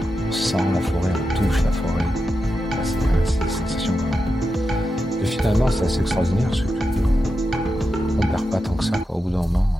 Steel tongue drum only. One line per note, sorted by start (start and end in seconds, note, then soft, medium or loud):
0.02 0.16 A3 medium
0.30 0.57 C4 medium
0.59 0.85 E4 medium
0.87 1.14 A4 medium
1.15 1.42 E4 medium
1.44 1.57 C4 medium
1.58 1.71 A3 loud
2.00 2.14 C4 medium
2.15 2.27 E4 loud
2.28 2.43 A3 medium
2.56 2.84 C4 medium
2.85 3.12 E4 medium
3.14 3.40 A4 medium
3.41 3.68 E4 medium
3.70 3.83 C4 medium
3.85 3.98 A3 loud
4.27 4.40 C4 medium
4.42 4.53 E4 loud
4.54 4.69 A3 medium
4.83 5.10 C4 medium
5.11 5.38 E4 medium
5.39 5.66 A4 medium
5.67 5.95 E4 medium
5.96 6.10 C4 medium
6.11 6.24 A3 medium
6.53 6.67 C4 medium
6.69 6.80 E4 medium
6.82 6.96 A3 medium
7.09 7.36 C4 medium
7.38 7.65 E4 medium
7.66 7.93 A4 medium
7.94 8.21 E4 medium
8.22 8.36 C4 medium
8.37 8.50 A3 medium
8.79 8.93 C4 medium
8.94 9.04 E4 loud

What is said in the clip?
on sent la forêt, on touche la forêt. c'est des sensations quand Et finalement, c'est assez extraordinaire, ce que euh, on perd pas tant que ça, quoi, au bout d'un moment.